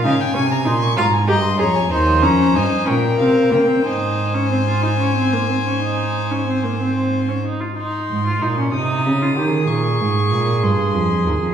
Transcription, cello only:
\new Staff \with { instrumentName = "Cello" } { \clef bass \time 12/8 \key aes \major \tempo 4. = 63 des8 c8 bes,8 aes,8 g,8 f,8 ees,8 f,8 g,8 bes,8 c8 des8 | aes,1~ aes,4. r8 | r8 aes,8 bes,8 c8 des8 ees8 bes,8 aes,8 bes,8 g,8 f,8 ees,16 f,16 | }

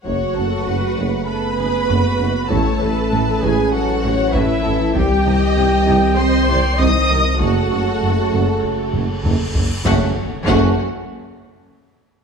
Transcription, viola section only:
\new Staff \with { instrumentName = "Viola section" } { \time 4/4 \key fis \minor \tempo 4 = 98 fis'2 b'2 | a'4. gis'8 fis'4 e'4 | g'2 c''4 ees''4 | fis'2. r4 |
fis'8 r8 fis'8 r2 r8 | }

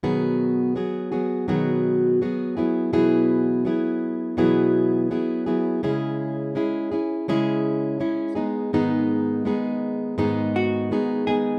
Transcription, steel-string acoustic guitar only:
\new Staff \with { instrumentName = "Steel-string acoustic guitar" } { \time 4/4 \key b \major \tempo 4 = 83 <b, dis fis b fis' gis'>4 <fis b fis' gis'>8 <fis b fis' gis'>8 <b, dis fis b fis' gis'>4 <fis b fis' gis'>8 <fis b e' gis'>8 | <b, e fis b e' gis'>4 <fis b e' gis'>4 <b, e fis b e' gis'>4 <fis b e' gis'>8 <fis b e' gis'>8 | <cis gis cis' e' gis'>4 <gis cis' e' gis'>8 <cis' e' gis'>8 <cis gis cis' e' gis'>4 <gis cis' e' gis'>8 <gis b dis' gis'>8 | <gis, dis gis b dis' gis'>4 <gis b dis' gis'>4 <gis, dis gis b dis' gis'>4 <gis b dis' gis'>8 <gis b dis' gis'>8 | }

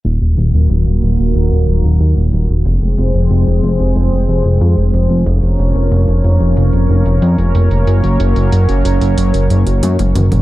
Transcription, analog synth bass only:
\new Staff \with { instrumentName = "Analog synth bass" } { \clef bass \time 4/4 \key ees \dorian \tempo 4 = 92 ees,,16 ees,,16 ees,,16 ees,,16 ees,,16 ees,,16 ees,,16 ees,,16 ees,,16 ees,,16 ees,,16 ees,,16 ees,16 ees,,16 ees,,16 ees,,16 | f,,16 f,,16 f,,16 f,,16 f,,16 f,,16 f,,16 f,,16 f,,16 f,,16 f,,16 f,,16 f,16 f,,16 f,,16 f,,16 | f,,16 f,,16 f,,16 f,,16 f,,16 f,,16 f,,16 f,,16 f,,16 f,,16 f,,16 f,,16 f,16 f,,16 f,,16 f,,16 | ges,,16 ges,,16 ges,,16 ges,,16 ges,,16 ges,,16 ges,,16 ges,,16 ges,,16 ges,,16 ges,,16 ges,,16 ges,16 ges,,16 ges,,16 ges,,16 | }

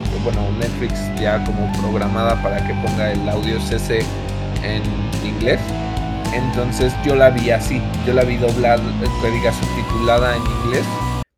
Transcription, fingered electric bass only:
\new Staff \with { instrumentName = "Fingered electric bass" } { \clef bass \time 4/4 \key g \major \tempo 4 = 107 g,,8 g,,8 g,,4 g,,8 g,,8 g,,8 g,,8 | g,,8 g,,8 g,,8 g,,8 d,8 g,,8 g,,8 g,,8 | a,,8 a,,8 a,,4 a,,8 a,,8 a,,8 a,,8 | a,,8 a,,8 a,,8 a,,8 e,8 a,,8 a,,8 a,,8 |
b,,8 b,,8 b,,8 b,,8 d,8 b,,8 a,8 b,,8 | }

